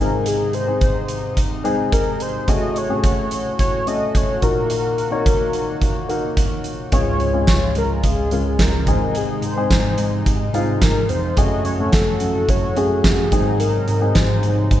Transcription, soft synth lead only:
Already playing: A#4
0.28 G#4
0.54 C5
0.83 C5
1.92 A#4
2.22 C5
2.49 D#5
2.78 C#5
3.60 C#5
3.88 D#5
4.17 C#5
4.44 A#4
6.93 C#5
7.49 C#5
7.78 A#4
8.05 G#4
8.62 A#4
9.17 G#4
9.45 C5
9.72 C5
10.83 A#4
11.10 C5
11.38 D#5
11.66 C#5
11.93 A4
12.50 C#5
12.78 G#4
13.60 A#4
14.16 C5

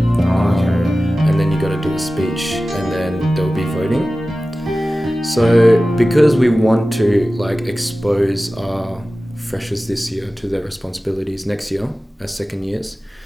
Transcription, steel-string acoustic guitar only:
Already playing: A#2 C4 D4 F4
0.19 C4
0.52 F4
0.85 D4
1.17 D#3
1.51 A#3
1.84 D#4
2.17 A#3
2.51 F4
2.68 G4
2.85 D#4
3.21 D#3
3.55 A#3
3.92 D#4
4.28 A#3
4.66 G4
5.04 D#4
5.39 A#2 F3
5.45 C4 D4
5.49 F4

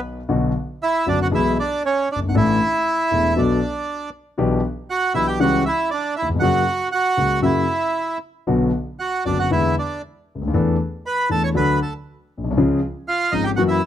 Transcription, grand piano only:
Already playing: B1 B2 D#3 F#3 B3 F#4
0.29 B1 B2 D3 F#3 B3 F#4
1.06 F#1 F#2 D3 F#3 B3 F#4
1.31 B1 B2 E3 G#3 B3 G#4
2.15 F#1
2.21 G1
2.29 G#1
2.35 A1 A2 E3 A3 D4 A4
3.11 E1 E2 E3 A3 D4 A4
3.36 B1 B2 F#3 B3 D4 A4
4.38 B1 B2 E3 B3 D4 G4
5.14 B1 B2 E3 B3 D4 G4
5.39 C#2 C#3 E3 G3 C#4 G4
6.22 D#2
6.29 E2
6.35 F2
6.41 F#2 C#3 F#3 A#3 F#4
7.17 C#2 C#3 F#3 A#3 F#4
7.42 F#2 C#3 F#3 A#3 F#4
8.47 B1 B2 D3 F#3 B3 F#4
9.25 F#1 F#2 D3 F#3 B3 F#4
9.50 E2 D3 E3 G#3 B3 E4
10.35 C#2
10.42 D2
10.47 D#2
10.54 E2 E3 A3 D4 A4
11.29 E2 E3 A3 D4 A4
11.54 D2 D3 F#3 A3 D4 A4
12.37 A#1
12.44 B1
12.51 C2
12.57 C#2 C#3 F3 G#3 C#4 G#4
13.32 G#1 G#2 F3 G#3 C#4 G#4
13.58 F#2 E3 F#3 A#3 C#4 F#4

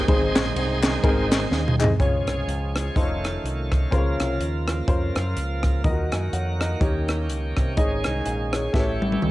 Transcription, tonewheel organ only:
Already playing: D#4 G#4 C5
0.84 D#3 G#3 C4
2.02 F3 G#3 C#4 G#4
2.98 D#3 A3 F4
3.91 C#3 F3 A#3
5.85 D#3 F#4
6.82 C#4 G4
7.79 G#3 C#4 G#4
8.74 E3 A3 C#4 G4

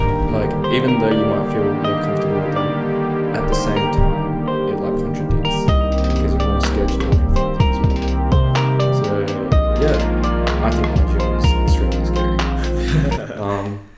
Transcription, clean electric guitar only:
Already playing: A#4
0.64 C5
0.88 A#4
1.11 D5
1.84 D#5
2.56 D5
3.52 C5
3.76 A#4
4.48 C5
5.45 A#4
5.69 D#5
6.40 D5
7.36 C5
7.60 A#4
8.32 C5
8.56 A#4
8.80 D5
9.52 D#5
10.24 D5
11.20 C5
11.44 A#4
12.16 C5
13.11 A#4

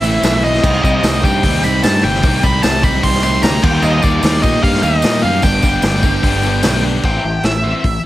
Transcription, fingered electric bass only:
Already playing: A1
0.23 B1
0.63 C2
0.84 C2
1.03 C2
1.24 G2
1.43 D#2
1.63 C2
1.84 G2
2.04 G1
2.23 C2
2.43 C2
2.64 C2
3.04 C2
3.43 D2
3.63 D#2
3.83 D#2
4.04 D#2
4.23 D#2
4.43 A#2
4.63 G2
4.83 D#2
5.04 A#2
5.24 F#2
5.43 G1
5.63 G1
5.84 G1
6.23 G1
6.64 B1
7.04 A1
7.24 A1
7.44 A1
7.84 A1

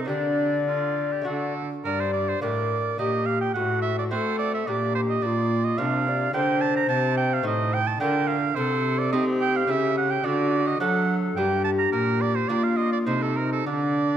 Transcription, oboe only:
0.08 D4
0.68 F4
1.12 G4
1.27 A4
1.85 A#4
2.00 C5
2.13 D5
2.29 C5
2.42 D5
2.99 D#5
3.26 F5
3.41 G5
3.54 F#5
3.82 E5
3.99 D5
4.11 C5
4.39 D5
4.55 E5
4.67 D5
4.95 C5
5.09 D#5
5.22 D5
5.64 D#5
5.78 F5
6.34 G5
6.61 A5
6.76 A#5
6.89 A5
7.17 G5
7.34 F5
7.47 D#5
7.74 G5
7.88 A5
8.01 G5
8.28 F5
8.55 C5
8.98 D5
9.12 D#5
9.41 G5
9.56 F5
9.71 E5
9.97 F#5
10.11 G5
10.25 D5
10.67 D#5
10.80 F#5
11.36 G5
11.64 A5
11.79 A#5
11.92 A#4
12.21 D5
12.35 C5
12.48 D5
12.63 F5
12.77 D#5
12.92 D5
13.06 C5
13.22 A4
13.36 A#4
13.53 A4
13.67 D5

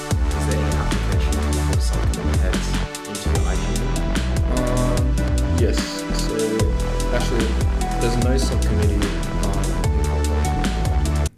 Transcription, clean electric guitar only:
3.35 G4
3.96 E4
4.57 D4
5.18 D4
6.60 B4
7.20 G4
7.81 F#4
8.42 E4
9.84 A4
10.45 F#4
11.05 E4

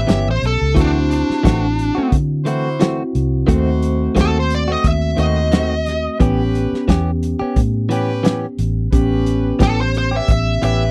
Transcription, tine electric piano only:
Already playing: B3 C#4 G4
0.75 C4 E4 F#4
2.80 C4 E4 F#4
3.48 A3 C4 F#4
6.19 B3 C#4 G4
8.92 B3 C#4 G4

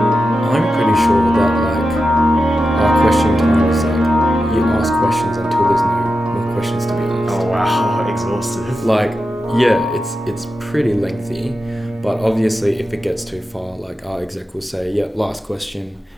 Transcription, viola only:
Already playing: G#3
0.12 A#3
0.33 C4
0.54 C#4
0.95 A#3
1.76 C4
2.17 A#3
2.37 C#4
2.58 C4
3.40 A#3
4.21 C4
4.41 A#3

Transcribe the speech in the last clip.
I'm pretty sure that like our question time is like you ask questions until there's no more questions to be asked. Oh wow, exhaustive. like yeah it's it's pretty lengthy but obviously if it gets too far like our exec will say yeah last question